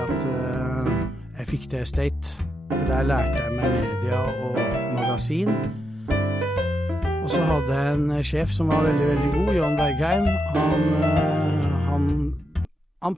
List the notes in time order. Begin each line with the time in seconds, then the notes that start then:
Already playing: A#4
0.07 E2 D3 G3 C4 E4
0.53 D2
0.85 E3 G3 B3 E4
1.01 A1
1.48 C#2
1.93 D2
2.39 E2
2.70 D3 G3 C4 F4
2.86 C2
3.18 E5
3.33 D2 D5
3.62 D3 G3 C4 F4 C5
3.78 G2 A#4
4.12 B4
4.24 A2 C5
4.54 G3 A#3 E4 C#5 D5
4.71 C3 E5
4.97 F#5
5.02 G5
5.18 A#2
5.46 D3 G3 C4 E4
5.63 A2
6.08 G2 D3 G3 C4 E4 D5
6.41 B4
6.56 F2 C5
6.89 E4
7.02 E2 G4
7.30 D3 G3 C4 F4 B4
7.34 C5
7.48 D2 B4
7.94 C2
8.41 G1
8.70 F3 A3 B3 D4
8.86 B1 B4
9.16 G#4
9.32 C2 A4
9.47 C5
9.62 E5, muted upright bass stroke
9.77 D2 G5
10.12 F5
10.25 E2 E5
10.55 E3 A3 D4 G4
10.70 F2 C5
11.02 E5
11.16 G2 F3 A#3 D#4 G4 F5
11.62 F2
12.09 C2
12.39 muted upright bass stroke
12.55 E2